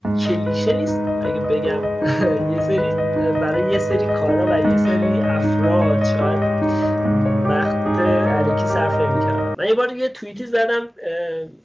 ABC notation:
X:1
M:12/8
L:1/16
Q:3/8=51
K:G#m
V:1 name="Grand piano"
G,, d B d D d B d G d D d D, d B d D d B d G d D d | G,, d c d D d c d =G d D d ^G,, c =G d D d c d G d D d |]
V:2 name="Cor anglais"
z24 | z16 G2 A6 |]
V:3 name="Cello section" clef=bass
G,,24 | G,,16- G,,6- G,, z |]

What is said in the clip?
کلیشه نیست. اگه بگم یه سری برای یه سری کارا و یه سری افراد شاید وقت علیکی صرف نمی کردم من یه بار یه توییتی زدم